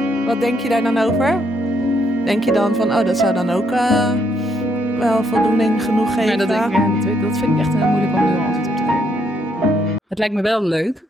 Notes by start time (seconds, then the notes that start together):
Already playing: G#2 C#4 E4 B4 C#5 E5 F#5
1.07 F#2 A#3 A#4 D#5
1.80 C#4
2.48 E4 A#4 C#5
3.19 E5
3.89 G#2 B3 D#4 A#4 D#5
4.61 B3
5.34 D#4 A#4 G#5
6.74 G#2 B3 A#4 A#5
6.78 D#4
7.47 D#3
7.82 F#5
8.17 D#4 A#4 G#5
8.88 A#5
9.61 G#2 E3 E4 G#4 D#5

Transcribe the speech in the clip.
Wat denk je daar dan over? Denk je dan van, oh, dat zou dan ook eh, wel voldoening genoeg geven? Ja, dat, denk ik, ja, dat, weet, dat vind ik echt heel moeilijk om nu al antwoord op te geven. Het lijkt me wel leuk.